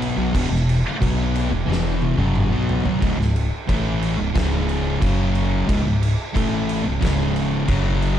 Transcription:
0.00 0.15 B1 loud
0.00 0.16 B2 loud
0.00 0.16 F#3 loud
0.00 0.17 B3 loud
0.00 crash medium
0.16 0.32 B1 medium
0.16 0.33 B2 loud
0.16 0.33 F#3 loud
0.34 0.50 E1 medium
0.34 0.49 E2 medium
0.34 0.49 B2 loud
0.34 kick loud
0.34 crash medium
0.50 0.82 E1 medium
0.50 0.77 E2 medium
0.50 0.77 B2 medium
0.55 snare soft
0.69 crash medium
1.01 1.48 B1 loud
1.01 1.50 B2 medium
1.01 1.50 F#3 medium
1.01 1.50 B3 loud
1.01 kick medium
1.01 crash medium
1.35 crash medium
1.50 1.66 E1 medium
1.50 1.67 E2 medium
1.50 1.67 B2 medium
1.67 2.14 E1 medium
1.67 2.17 E2 loud
1.67 2.17 B2 loud
1.67 2.17 E3 loud
1.72 snare medium
2.02 high tom medium
2.17 2.48 F#1 loud
2.17 2.50 F#2 medium
2.17 2.50 C#3 medium
2.17 2.50 F#3 loud
2.17 high tom medium
2.35 mid tom medium
2.51 2.82 B1 loud
2.51 2.83 B2 medium
2.51 2.83 F#3 loud
2.51 2.84 B3 loud
2.69 floor tom loud
2.85 3.00 B1 loud
2.85 3.00 B2 medium
2.85 3.00 F#3 loud
2.85 floor tom loud
3.01 3.16 C#1 medium
3.01 3.16 C#2 loud
3.01 3.17 G#2 loud
3.01 kick loud
3.01 crash medium
3.17 3.48 C#1 medium
3.17 3.45 C#2 medium
3.17 3.44 G#2 medium
3.21 snare soft
3.36 crash medium
3.68 4.15 A1 loud
3.68 4.17 A2 loud
3.68 4.17 E3 loud
3.68 4.17 A3 loud
3.68 kick loud
3.68 crash medium
4.03 crash medium
4.18 4.33 C#1 medium
4.18 4.33 C#2 medium
4.18 4.34 G#2 medium
4.34 4.97 C#1 medium
4.34 5.00 C#2 medium
4.34 5.00 G#2 loud
4.34 5.00 C#3 loud
4.34 kick loud
4.34 snare loud
4.34 crash medium
4.69 crash medium
5.01 5.64 F#1 loud
5.01 5.66 F#2 medium
5.01 5.66 C#3 loud
5.01 5.66 F#3 loud
5.01 kick loud
5.01 crash medium
5.35 crash medium
5.67 5.84 C#1 medium
5.67 5.82 C#2 loud
5.67 5.82 G#2 loud
5.67 kick loud
5.67 crash medium
5.83 6.15 C#1 medium
5.83 6.10 C#2 medium
5.83 6.10 G#2 medium
6.03 crash medium
6.34 6.81 A1 medium
6.34 6.83 A2 loud
6.34 6.83 E3 loud
6.34 6.83 A3 loud
6.34 kick loud
6.34 crash medium
6.69 crash medium
6.84 7.00 C#1 medium
6.84 6.99 C#2 medium
6.84 7.00 G#2 medium
7.00 7.64 C#1 medium
7.00 7.67 C#2 loud
7.00 7.68 G#2 loud
7.00 7.68 C#3 loud
7.00 kick loud
7.00 crash medium
7.05 snare loud
7.36 crash medium
7.67 8.19 F#1 loud
7.67 8.19 F#2 loud
7.67 8.19 C#3 loud
7.67 8.19 F#3 loud
7.67 kick loud
7.67 crash medium
8.02 crash medium

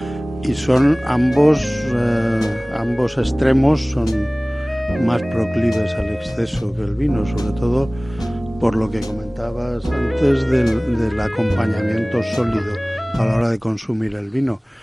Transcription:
0.00 1.54 C#2 medium
0.00 3.22 F3 soft
0.00 3.23 G#3 soft
0.00 3.24 D#4 soft
0.00 3.25 G4 medium
0.75 snare soft
0.75 hi-hat pedal soft
0.80 1.37 C#5 medium
1.29 3.21 A#3 soft
1.29 3.23 C#4 soft
1.29 3.24 F4 soft
1.29 2.82 G#4 soft
1.29 snare soft
1.36 1.65 D#5 medium
1.57 3.19 G#1 medium
1.57 brush sweep soft
1.63 1.91 C5 medium
1.89 3.16 C#5 medium
2.01 2.58 C5 soft
2.41 3.07 A#4 soft
2.41 snare soft
2.41 hi-hat pedal medium
2.84 3.41 G#4 soft
3.19 4.84 C2 medium
3.19 4.86 D#3 soft
3.19 4.88 A#3 soft
3.23 4.89 C4 soft
3.23 4.91 D4 soft
3.23 brush sweep soft
3.31 4.92 G4 soft
4.06 snare soft
4.06 hi-hat pedal medium
4.12 4.69 D5 medium
4.68 4.97 D#5 medium
4.88 5.95 F2 medium
4.88 6.54 F3 soft
4.88 6.54 A3 soft
4.88 6.55 C4 soft
4.88 6.55 D#4 soft
4.88 6.55 F#4 medium
4.88 brush sweep soft
4.96 5.25 C5 medium
5.23 6.48 D#5 medium
5.71 6.37 A4 soft
5.71 snare soft
5.71 hi-hat pedal medium
5.99 6.24 D#2 medium
6.14 6.71 C5 soft
6.26 6.52 C2 medium
6.26 snare soft
6.53 8.15 A#1 medium
6.53 brush sweep soft
6.53 snare soft
7.09 9.84 F3 soft
7.09 9.85 G#3 soft
7.09 8.17 A#3 soft
7.13 9.86 C#4 soft
7.13 9.86 G#4 medium
7.37 snare soft
7.37 hi-hat pedal soft
8.19 9.80 F1 medium
8.19 9.84 A#3 soft
8.19 9.86 F4 soft
8.19 brush sweep soft
8.19 snare soft
8.61 9.19 A#4 soft
9.02 9.67 C5 soft
9.02 snare soft
9.02 hi-hat pedal medium
9.44 10.02 C#5 soft
9.83 11.19 C#2 medium
9.83 11.50 F#3 medium
9.83 11.50 B3 soft
9.83 11.49 D#4 soft
9.83 11.49 E4 soft
9.83 brush sweep soft
9.83 snare soft
9.88 11.52 G#4 medium
9.88 10.13 G#4 medium
10.11 10.32 B4 medium
10.30 10.54 A#4 medium
10.52 10.75 C#5 medium
10.66 snare soft
10.66 hi-hat pedal soft
10.73 10.96 B4 medium
10.94 11.14 D#4 medium
11.12 11.37 G#4 medium
11.22 11.48 G2 medium
11.36 11.57 B4 medium
11.49 13.12 F#2 medium
11.49 13.16 G#3 soft
11.49 13.16 C#4 soft
11.49 13.16 D#4 soft
11.49 13.16 E4 soft
11.49 13.16 A#4 medium
11.49 brush sweep soft
11.49 snare soft
11.55 11.79 A#4 medium
11.77 11.96 C5 medium
11.94 12.18 C#5 medium
12.17 12.39 D#5 medium
12.33 snare soft
12.33 hi-hat pedal medium
12.38 12.60 E5 medium
12.58 12.78 G#4 medium
12.77 13.00 C#5 medium
12.98 13.21 E5 medium
13.14 13.41 B1 medium
13.14 brush sweep soft
13.14 snare soft
13.19 13.41 D#5 medium

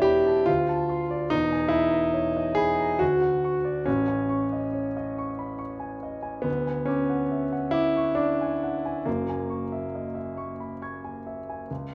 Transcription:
0.00 0.42 E1 medium
0.00 0.43 E2 medium
0.00 0.51 D4 loud
0.00 0.51 E4 loud
0.00 0.46 G4 loud
0.00 0.51 C#5 soft
0.00 0.51 D5 soft
0.00 0.51 E5 soft
0.00 0.04 B5 soft
0.04 0.39 B5 soft
0.27 0.48 A5 soft
0.46 1.29 D2 medium
0.46 1.31 F4 loud
0.69 1.03 A5 soft
0.89 1.23 C6 soft
1.10 1.32 D5 medium
1.30 2.97 E1 medium
1.30 2.97 E2 medium
1.30 1.73 D#4 loud
1.52 1.86 G#5 soft
1.68 2.56 E4 medium
1.68 2.06 B5 medium
1.92 2.27 D#5 soft
2.14 2.36 C#5 soft
2.37 2.71 D#5 soft
2.55 3.00 G#4 loud
2.55 2.92 B5 medium
2.80 3.01 A#5 soft
2.99 3.84 D2 medium
2.99 3.86 F#4 medium
3.21 3.56 F#5 soft
3.45 3.78 C#6 soft
3.65 3.86 D5 soft
3.86 6.43 A1 soft
3.86 6.44 A2 soft
3.86 5.61 C#4 medium
4.08 4.43 G#5 soft
4.29 4.65 C#6 soft
4.53 4.88 D#5 soft
4.74 4.96 C#5 soft
4.97 5.31 D#5 soft
5.18 5.53 C#6 soft
5.39 5.61 B5 soft
5.59 5.94 C#6 soft
5.80 6.16 G#5 soft
6.03 6.38 D#5 soft
6.23 6.46 G#5 soft
6.42 9.01 D2 soft
6.42 6.87 B3 medium
6.67 7.02 G#5 soft
6.85 7.73 C#4 medium
6.85 7.23 D6 soft
7.10 7.44 F#5 soft
7.31 7.53 E5 soft
7.52 7.88 F#5 soft
7.71 8.17 E4 loud
7.71 8.09 D6 soft
7.97 8.19 C#6 soft
8.15 9.04 D4 medium
8.15 8.53 D6 soft
8.41 8.76 G#5 soft
8.63 8.98 F#5 soft
8.86 9.07 G#5 soft
9.05 11.65 F#1 soft
9.05 11.66 F#2 soft
9.05 10.80 A#3 medium
9.30 9.63 G#5 soft
9.50 9.84 C#6 soft
9.72 10.07 E5 soft
9.95 10.16 D#5 soft
10.15 10.50 E5 soft
10.37 10.72 C#6 soft
10.60 10.82 B5 soft
10.82 11.17 C#6 soft
10.82 11.66 G#6 soft
11.04 11.40 G#5 soft
11.27 11.62 E5 soft
11.50 11.71 G#5 soft
11.71 11.94 C#2 soft

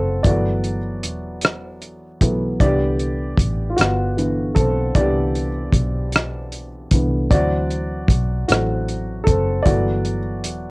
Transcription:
0.00 0.21 F#1 medium
0.00 0.21 E3 soft
0.00 0.21 F#3 soft
0.00 0.26 A3 soft
0.00 0.23 C4 medium
0.00 0.27 F4 soft
0.00 0.26 F#4 medium
0.00 0.25 A4 medium
0.23 1.04 G1 medium
0.23 0.77 E3 soft
0.23 0.77 F#3 soft
0.23 0.78 A3 soft
0.23 0.78 B3 medium
0.23 1.78 F#4 medium
0.23 1.77 D5 medium
0.23 kick medium
0.23 closed hi-hat medium
0.64 closed hi-hat soft
1.03 2.21 E1 medium
1.03 closed hi-hat medium
1.41 cross-stick medium
1.41 closed hi-hat medium
1.82 closed hi-hat soft
2.21 2.56 B1 medium
2.21 2.56 E3 soft
2.21 2.56 F#3 soft
2.21 2.56 A3 soft
2.21 2.57 B3 soft
2.21 kick medium
2.21 closed hi-hat medium
2.60 3.34 C2 medium
2.60 3.74 D3 soft
2.60 3.74 E3 soft
2.60 3.75 B3 medium
2.60 3.36 G4 medium
2.60 3.34 D5 medium
2.60 kick loud
2.60 closed hi-hat medium
2.99 closed hi-hat soft
3.37 3.73 A1 medium
3.37 kick medium
3.37 closed hi-hat medium
3.70 3.77 F4 medium
3.76 4.53 G1 medium
3.76 4.17 B3 soft
3.76 4.58 F#4 medium
3.76 closed hi-hat medium
3.81 cross-stick medium
4.17 4.52 D3 soft
4.17 4.52 E3 soft
4.17 4.53 B3 soft
4.17 closed hi-hat soft
4.55 4.92 B1 medium
4.55 4.93 C4 medium
4.55 4.96 A4 medium
4.55 kick medium
4.55 closed hi-hat medium
4.95 5.70 C2 medium
4.95 5.47 D3 soft
4.95 5.48 E3 soft
4.95 5.48 B3 medium
4.95 6.49 G4 medium
4.95 6.48 D5 medium
4.95 kick medium
4.95 closed hi-hat medium
5.35 closed hi-hat soft
5.72 6.87 B1 medium
5.72 kick medium
5.72 closed hi-hat medium
6.12 cross-stick medium
6.12 closed hi-hat medium
6.52 closed hi-hat soft
6.91 7.27 C2 medium
6.91 7.27 D3 soft
6.91 7.28 E3 soft
6.91 7.28 B3 soft
6.91 kick medium
6.91 closed hi-hat medium
7.31 8.05 D2 medium
7.31 8.45 E3 soft
7.31 8.45 F#3 soft
7.31 8.45 C4 medium
7.31 8.06 F#4 medium
7.31 8.05 D5 medium
7.31 kick loud
7.31 closed hi-hat medium
7.70 closed hi-hat soft
8.08 8.44 B1 medium
8.08 kick medium
8.08 closed hi-hat medium
8.48 9.29 A1 medium
8.48 8.84 E3 soft
8.48 8.84 F#3 soft
8.48 9.23 A3 medium
8.48 8.84 C4 soft
8.48 9.29 F#4 medium
8.48 cross-stick medium
8.48 closed hi-hat medium
8.88 closed hi-hat soft
9.24 9.62 F#1 medium
9.24 9.62 A4 medium
9.24 kick medium
9.24 closed hi-hat medium
9.28 9.64 C4 medium
9.63 10.45 G1 medium
9.63 10.18 E3 soft
9.63 10.18 F#3 soft
9.63 10.18 B3 medium
9.63 10.70 D5 medium
9.63 kick medium
9.63 closed hi-hat medium
9.67 10.18 A3 soft
9.67 10.70 F#4 medium
10.05 closed hi-hat soft
10.44 10.70 E1 medium
10.44 closed hi-hat medium

